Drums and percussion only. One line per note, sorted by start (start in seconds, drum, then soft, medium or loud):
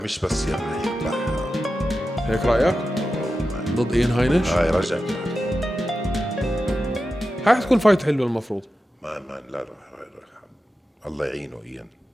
0.31 kick loud
0.31 closed hi-hat medium
0.48 snare medium
0.48 closed hi-hat soft
0.58 closed hi-hat medium
0.74 closed hi-hat medium
0.84 snare loud
0.84 closed hi-hat medium
1.01 closed hi-hat soft
1.10 open hi-hat medium
1.27 kick medium
1.27 closed hi-hat medium
1.38 closed hi-hat medium
1.54 snare medium
1.54 closed hi-hat medium
1.64 closed hi-hat medium
1.80 kick loud
1.80 closed hi-hat medium
1.90 snare loud
1.90 closed hi-hat medium
2.07 closed hi-hat medium
2.17 kick loud
2.17 open hi-hat medium
2.34 closed hi-hat medium
2.44 kick loud
2.44 closed hi-hat medium
2.60 snare medium
2.60 closed hi-hat soft
2.70 closed hi-hat medium
2.87 closed hi-hat soft
2.97 snare loud
2.97 closed hi-hat medium
3.13 closed hi-hat medium
3.23 open hi-hat medium
3.40 kick medium
3.40 closed hi-hat medium
3.50 closed hi-hat medium
3.66 snare medium
3.66 closed hi-hat medium
3.76 closed hi-hat medium
3.93 kick loud
3.93 closed hi-hat medium
4.03 snare loud
4.03 closed hi-hat medium
4.19 kick medium
4.19 closed hi-hat medium
4.29 kick medium
4.29 open hi-hat medium
4.46 closed hi-hat medium
4.56 kick loud
4.56 closed hi-hat medium
4.73 snare medium
4.73 closed hi-hat soft
4.83 closed hi-hat medium
4.99 closed hi-hat soft
5.09 snare loud
5.09 closed hi-hat medium
5.25 closed hi-hat soft
5.36 open hi-hat medium
5.52 kick medium
5.52 closed hi-hat medium
5.62 closed hi-hat medium
5.78 snare medium
5.78 closed hi-hat medium
5.88 closed hi-hat medium
6.04 kick loud
6.04 closed hi-hat medium
6.14 snare loud
6.14 closed hi-hat medium
6.31 closed hi-hat medium
6.41 kick loud
6.41 open hi-hat medium
6.58 closed hi-hat medium
6.68 kick loud
6.68 closed hi-hat medium
6.68 tambourine medium
6.84 closed hi-hat soft
6.95 closed hi-hat medium
6.95 tambourine medium
7.11 kick medium
7.11 closed hi-hat medium
7.21 snare loud
7.21 closed hi-hat medium
7.21 tambourine loud
7.38 closed hi-hat medium
7.48 open hi-hat medium
7.48 tambourine medium
7.64 kick medium
7.64 closed hi-hat medium
7.75 closed hi-hat medium
7.75 tambourine medium
7.91 snare medium
7.91 closed hi-hat medium
8.01 closed hi-hat medium
8.01 tambourine medium
8.17 closed hi-hat medium
8.27 snare loud
8.27 closed hi-hat medium
8.27 tambourine loud
8.44 closed hi-hat medium
8.54 closed hi-hat medium
8.70 closed hi-hat medium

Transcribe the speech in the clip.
مش بس راح يربحها هيك رأيك؟ أوه هاي ضد اين هاينش؟ هاي رجعته حتكون. هاي حتكون fight حلوة المفروض. man man لا راح الله يعينه إيان.